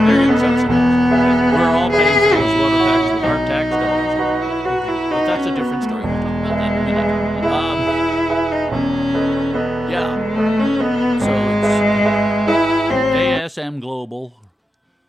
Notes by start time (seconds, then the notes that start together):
Already playing: E1 E2 A4 B4 D#5
0.08 C#4
0.29 B3 A4 B4 D#5
0.68 E1 E2 B3
1.11 G#4 B4 E5
1.52 G#4 B4 E5
1.92 G#4 B4 E5
2.35 A1 E4
2.79 F#4 C#5 F#5
3.23 B1 D#4
3.71 F#4 B4 F#5
4.19 F#4 B4 F#5
4.42 E4
4.65 F#4 B4 F#5
4.88 E4
5.11 D#4 F#4 B4 F#5
5.35 C#4
5.58 B3 F#4 B4 F#5
5.82 A3
6.03 E1 E2 G#3
6.49 G#4 B4 E5
6.96 G#4 B4 E5
7.42 E4 G#4 B4 E5
7.86 G#4 B4 E5
8.29 G#4 B4 E5
8.51 D#4
8.71 E1 E2 C#4
9.14 A4 B4 D#5
9.54 B3 A4 B4 D#5
9.96 A4 B4 D#5
10.16 G#3
10.36 A3 A4 B4 D#5
10.59 C#4
10.80 B3 A4 B4 D#5
11.21 G#1 G#3
11.62 G#4 B4 E5
12.05 G#4 B4 E5
12.47 E4 G#4 B4 E5
12.90 A1 C4
13.35 C#4 F#4 C5 F#5